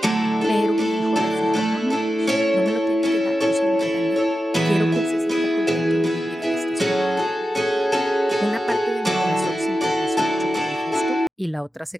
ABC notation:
X:1
M:6/8
L:1/8
Q:3/8=53
K:Dlyd
V:1 name="Twelve-string acoustic guitar"
[D,F,A,DEA] [A,DEA] [A,DEA] [D,F,A,DEA] [A,DEA] [A,DEA] | [CEAc] [EAc] [CEAc] [CEAc] [CEAc] [EAc] | [E,F,B,EGe] [B,EGe] [B,EGe] [E,F,B,EGe] [B,EGe] [B,EGe] | [F,CFGA] [FGA] [CFGA] [F,CFGA] [CFGA] [FGA] |
[D,F,DEFA] [DEFA] [DEFA] [D,F,DEFA] [DEFA] [DEFA] |]